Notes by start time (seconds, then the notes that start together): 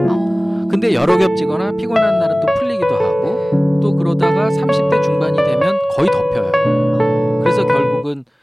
Already playing: F4
0.04 F#3 A3 E4
1.09 A4
1.96 E5
2.48 C#5
2.82 B4
3.00 A4
3.52 D3 F#3 C#4
4.23 A4
4.69 C#5
4.92 B4
5.38 D5
5.62 C#5
6.08 B4
6.54 C#5
6.65 B2 A3 D4
7.00 A4
7.46 B4
7.70 B4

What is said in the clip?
어... 근데 여러 겹지거나 피곤한 날은 또 풀리기도 하고 네. 또 그러다가 30대 중반이 되면 거의 덮여요. 어... 그래서 결국은